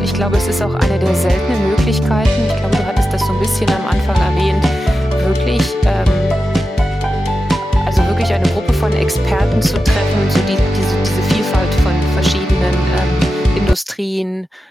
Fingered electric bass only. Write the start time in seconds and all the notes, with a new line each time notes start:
Already playing: F#1
0.34 F1
0.82 F2
1.30 D2
1.78 D2
2.25 G1
2.96 G1
3.92 C#2
4.16 D2
4.87 C2
5.83 A1
6.06 G1
6.77 G1
7.73 G1
7.97 F1
8.69 D2
9.15 B1
9.39 A1
9.64 G1
9.87 G1
10.59 G1
11.55 G1
11.78 D2
12.50 C2
13.45 G#1
13.69 G1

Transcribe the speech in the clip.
Ich glaube, es ist auch eine der seltenen Möglichkeiten. Ich glaube, du hattest das so ein bisschen am Anfang erwähnt, wirklich ähm, also wirklich eine Gruppe von Experten zu treffen, so die, diese, diese Vielfalt von verschiedenen ähm, Industrien,